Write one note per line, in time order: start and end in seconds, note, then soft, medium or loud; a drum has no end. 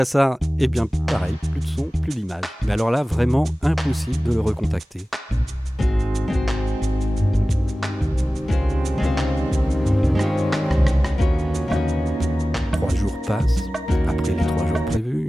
0.41 0.83 D#2 medium
0.41 cabasa soft
0.60 cabasa soft
0.76 cabasa medium
0.93 1.34 D#2 medium
0.93 cabasa soft
1.09 clap medium
1.09 cabasa soft
1.28 cabasa soft
1.42 1.84 D#2 medium
1.42 cabasa medium
1.61 cabasa soft
1.77 cabasa soft
1.94 2.04 D#2 medium
1.94 cabasa soft
2.11 cabasa medium
2.29 cabasa soft
2.44 clap medium
2.44 cabasa soft
2.61 2.72 A#1 medium
2.61 cabasa soft
2.78 cabasa medium
2.96 cabasa soft
3.11 3.53 D#2 medium
3.11 cabasa soft
3.30 cabasa soft
3.46 cabasa medium
3.62 4.03 D#2 medium
3.62 cabasa soft
3.78 clap medium
3.78 cabasa soft
3.97 cabasa soft
4.12 4.54 D#2 medium
4.12 cabasa medium
4.31 cabasa soft
4.47 cabasa soft
4.63 4.74 D#2 medium
4.63 cabasa soft
4.80 cabasa medium
4.98 cabasa soft
5.13 clap medium
5.13 cabasa soft
5.31 5.41 A#1 medium
5.31 cabasa soft
5.48 cabasa medium
5.66 cabasa soft
5.79 6.22 G#1 medium
5.79 6.26 G#3 medium
5.79 6.28 C4 medium
5.79 6.28 D#4 medium
5.79 6.28 F#4 medium
5.79 6.29 C5 medium
5.79 kick loud
5.79 cabasa soft
6.00 cabasa soft
6.15 cabasa medium
6.28 8.44 G#3 medium
6.28 8.45 C4 medium
6.32 6.73 G#1 medium
6.32 8.46 D#4 medium
6.32 8.47 F#4 medium
6.32 8.48 C5 loud
6.32 kick medium
6.32 cabasa soft
6.48 clap loud
6.48 cabasa soft
6.67 cabasa soft
6.82 7.23 G#1 medium
6.82 cabasa medium
7.01 cabasa soft
7.17 cabasa soft
7.33 7.44 G#1 medium
7.33 cabasa soft
7.49 kick loud
7.49 cabasa medium
7.68 cabasa soft
7.83 clap medium
7.83 cabasa soft
8.01 8.11 D#2 medium
8.01 kick medium
8.01 cabasa soft
8.18 cabasa medium
8.36 cabasa soft
8.48 8.92 C#2 medium
8.48 8.97 G#3 medium
8.48 8.97 C4 medium
8.48 8.98 C#4 medium
8.48 8.98 F4 medium
8.48 kick loud
8.48 cabasa soft
8.52 8.99 C5 medium
8.70 cabasa soft
8.85 cabasa medium
8.98 10.14 G#3 medium
8.98 10.15 C4 medium
9.02 9.42 C#2 medium
9.02 10.16 C#4 medium
9.02 10.17 F4 medium
9.02 10.16 C5 medium
9.02 cabasa soft
9.18 clap medium
9.18 cabasa soft
9.37 cabasa soft
9.51 9.93 C#2 medium
9.51 kick medium
9.51 cabasa medium
9.70 cabasa soft
9.86 cabasa soft
10.03 10.13 C#2 medium
10.03 cabasa soft
10.15 11.14 G#3 medium
10.15 11.16 C#4 medium
10.15 11.15 C5 medium
10.19 11.17 F4 medium
10.19 11.18 C#5 loud
10.19 cross-stick medium
10.19 cabasa medium
10.38 cabasa soft
10.53 cross-stick medium
10.53 clap medium
10.53 cabasa soft
10.70 11.11 C#2 medium
10.70 cross-stick medium
10.70 cabasa soft
10.87 cross-stick medium
10.87 cabasa medium
11.04 cross-stick medium
11.04 cabasa soft
11.18 11.62 D#2 medium
11.18 11.66 A#3 medium
11.18 11.67 C#4 medium
11.18 11.67 D#4 medium
11.18 11.68 F#4 medium
11.18 14.97 A#4 medium
11.18 11.68 C#5 loud
11.18 14.97 A#5 medium
11.18 kick loud
11.18 cabasa soft
11.39 cabasa soft
11.55 cabasa medium
11.68 12.12 D#2 medium
11.68 13.84 A#3 medium
11.68 13.85 C#4 medium
11.68 high conga medium
11.68 low woodblock medium
11.72 13.86 D#4 medium
11.72 13.87 F#4 medium
11.72 cabasa soft
11.76 13.88 C#5 loud
11.88 cabasa soft
12.06 cabasa soft
12.20 12.63 D#2 medium
12.20 low conga medium
12.20 cabasa medium
12.40 cabasa soft
12.55 kick medium
12.55 clap medium
12.55 cabasa soft
12.73 12.83 D#2 medium
12.73 high conga medium
12.73 cabasa soft
12.73 low woodblock medium
12.89 kick medium
12.89 cabasa medium
13.07 cabasa soft
13.23 cabasa soft
13.40 13.50 A#1 medium
13.40 kick loud
13.40 cabasa soft
13.57 high conga medium
13.57 cabasa medium
13.74 cabasa soft
13.74 low woodblock medium
13.88 14.31 D#2 medium
13.88 14.36 A#3 medium
13.88 14.37 C#4 medium
13.88 14.37 D#4 medium
13.88 14.38 F#4 medium
13.88 14.38 C#5 loud
13.88 kick loud
13.88 cabasa soft
14.09 cabasa soft
14.24 cabasa medium
14.38 14.82 D#2 medium
14.38 14.97 A#3 medium
14.38 14.97 C#4 medium
14.38 14.97 D#4 medium
14.38 high conga medium
14.42 14.97 F#4 medium
14.42 14.97 C#5 loud
14.42 cabasa soft
14.58 cabasa soft
14.75 cabasa soft
14.75 low woodblock medium
14.90 14.97 D#2 medium
14.90 low conga medium
14.90 cabasa medium